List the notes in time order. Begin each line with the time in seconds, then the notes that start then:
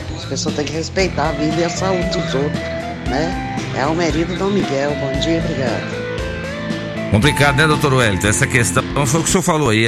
Already playing: F1
0.08 kick
0.22 A1, closed hi-hat
0.48 G#1, snare, closed hi-hat
0.73 F1, closed hi-hat
0.96 E1 E2 B2 E3 B3 G#4 B4, kick, closed hi-hat
1.00 E3
1.25 B2 E3 E5, kick, closed hi-hat
1.37 D2 F5, high conga
1.50 E2 B2 E3, snare, closed hi-hat
1.76 E1 B2 E3 E5, closed hi-hat, high conga, low conga
2.01 B1, kick, closed hi-hat
2.28 D5, closed hi-hat
2.41 E1, high conga
2.53 E2 B2 E3 E5, snare, closed hi-hat
2.79 E2 B2 E3 F5, closed hi-hat, low conga
2.94 high conga
3.05 C2 C3 G3 C4 G4 C5 G5, kick, closed hi-hat
3.20 snare
3.32 G3 C4, kick, closed hi-hat
3.46 A1, high conga
3.57 C3 G3 C4, snare, closed hi-hat
3.84 C2 G3 C4, closed hi-hat, high conga, low conga
4.10 C2, kick, closed hi-hat
4.36 closed hi-hat
4.50 C3, high conga
4.62 C3 G3 C4 F5, snare, closed hi-hat
4.87 E2 G3 C4 E5, closed hi-hat, low conga
5.01 high conga
5.13 A1 A2 E3 A3 A4, kick, closed hi-hat
5.39 E3 A3 D5, kick, closed hi-hat
5.53 G#1, high conga
5.66 A2 E3 A3 C5, snare, closed hi-hat
5.91 A1 E3 A3 B4, closed hi-hat, high conga, low conga
6.18 E2 C5, kick, closed hi-hat
6.44 D5, closed hi-hat
6.57 A1, high conga
6.68 A2 E3 A3, snare, closed hi-hat
6.95 A2 E3 A3 E5, closed hi-hat, low conga
7.10 high conga
7.21 F1 F2 C3 F3 A4 A5, kick, closed hi-hat
7.47 C3 F3, kick, closed hi-hat, low conga
7.61 D2, high conga
7.73 F2 C3 F3, snare, closed hi-hat, low conga
7.99 F1 C3 F3, closed hi-hat, high conga, low conga
8.25 F1, kick
8.52 mid tom
8.65 F2, high conga
8.77 F2 C3 F3, snare
8.90 kick, high conga
9.03 F1 C3 F3, snare, low conga
9.17 snare, high conga
9.28 E1 E2 B2 E3 G#3 G#4 B5, kick, crash